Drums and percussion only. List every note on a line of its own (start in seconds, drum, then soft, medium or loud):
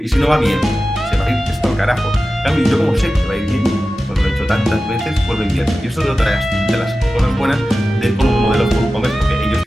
0.12 kick medium
0.12 snare soft
0.12 ride medium
0.45 snare soft
0.45 ride medium
0.62 snare medium
0.62 ride medium
0.96 snare soft
0.96 ride medium
1.13 kick medium
1.13 snare soft
1.13 ride medium
1.46 snare soft
1.46 ride medium
1.64 snare loud
1.64 ride medium
1.97 snare soft
1.97 ride medium
2.14 kick medium
2.14 snare soft
2.14 ride medium
2.48 snare soft
2.48 ride medium
2.65 snare medium
2.65 ride medium
2.98 kick medium
2.98 snare soft
2.98 ride medium
3.15 kick medium
3.15 snare soft
3.15 ride medium
3.48 snare soft
3.48 ride soft
3.65 snare loud
3.65 ride medium
3.98 snare soft
3.98 ride medium
4.16 kick medium
4.16 snare soft
4.16 ride medium
4.49 snare soft
4.49 ride medium
4.66 snare medium
4.66 ride medium
4.99 snare soft
4.99 ride medium
5.16 kick medium
5.16 snare soft
5.16 ride medium
5.50 snare soft
5.50 ride medium
5.67 snare medium
5.67 ride medium
6.00 snare soft
6.00 ride medium
6.18 kick medium
6.18 snare soft
6.18 ride medium
6.51 snare soft
6.51 ride soft
6.69 snare medium
6.69 ride medium
7.01 kick medium
7.01 snare soft
7.01 ride medium
7.19 kick medium
7.19 snare soft
7.19 ride medium
7.52 snare soft
7.52 ride soft
7.70 snare medium
7.70 ride medium
8.03 snare soft
8.03 ride soft
8.21 kick medium
8.21 snare soft
8.21 ride medium
8.54 snare soft
8.54 ride medium
8.71 kick medium
8.71 snare loud
8.71 ride medium
9.04 snare soft
9.04 ride medium
9.21 kick medium
9.21 snare soft
9.21 ride medium
9.54 snare soft
9.54 ride medium